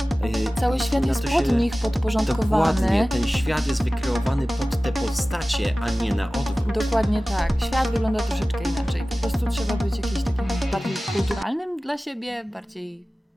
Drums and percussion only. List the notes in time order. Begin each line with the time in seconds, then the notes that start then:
0.00 closed hi-hat
0.11 kick, closed hi-hat
0.34 open hi-hat
0.46 closed hi-hat
0.57 kick, closed hi-hat
0.80 open hi-hat
0.92 closed hi-hat
1.03 kick, closed hi-hat
1.26 open hi-hat
1.38 closed hi-hat
1.49 kick, closed hi-hat
1.73 open hi-hat
1.85 closed hi-hat
1.96 kick, closed hi-hat
2.19 open hi-hat
2.31 closed hi-hat
2.42 kick, closed hi-hat
2.65 kick, open hi-hat
2.77 closed hi-hat
2.88 kick, closed hi-hat
3.11 open hi-hat
3.23 closed hi-hat
3.34 kick, closed hi-hat
3.57 open hi-hat
3.69 closed hi-hat
3.80 kick, closed hi-hat
4.03 open hi-hat
4.15 closed hi-hat
4.26 kick, closed hi-hat
4.49 open hi-hat
4.62 closed hi-hat
4.72 kick, closed hi-hat
4.96 open hi-hat
5.08 closed hi-hat
5.19 kick, closed hi-hat
5.42 open hi-hat
5.54 closed hi-hat
5.65 kick, closed hi-hat
5.88 open hi-hat
6.00 closed hi-hat
6.11 kick, closed hi-hat
6.34 open hi-hat
6.46 closed hi-hat
6.57 kick, closed hi-hat
6.80 open hi-hat
6.92 closed hi-hat
7.03 kick, closed hi-hat
7.26 open hi-hat
7.39 closed hi-hat
7.50 kick, closed hi-hat
7.73 open hi-hat
7.85 closed hi-hat
7.96 kick, closed hi-hat
8.19 open hi-hat
8.31 closed hi-hat
8.42 kick, closed hi-hat
8.65 open hi-hat
8.77 closed hi-hat
8.88 kick, closed hi-hat
9.11 open hi-hat
9.23 closed hi-hat
9.34 kick, closed hi-hat
9.57 open hi-hat
9.69 closed hi-hat
9.80 kick, closed hi-hat
10.03 open hi-hat
10.15 closed hi-hat
10.26 kick, closed hi-hat
10.49 open hi-hat
10.62 closed hi-hat
10.73 closed hi-hat, high tom
10.85 high tom
10.96 open hi-hat
11.08 closed hi-hat, mid tom
11.19 kick, closed hi-hat, crash, shaker
11.31 cross-stick, closed hi-hat, shaker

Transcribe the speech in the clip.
Y, Cały i świat jest pod nich podporządkowany. Dokładnie, ten świat jest wykreowany pod te postacie, a nie na odwrót. Dokładnie tak. Świat wygląda troszeczkę inaczej. Po prostu trzeba być jakimś takim bardziej kulturalnym dla siebie, bardziej.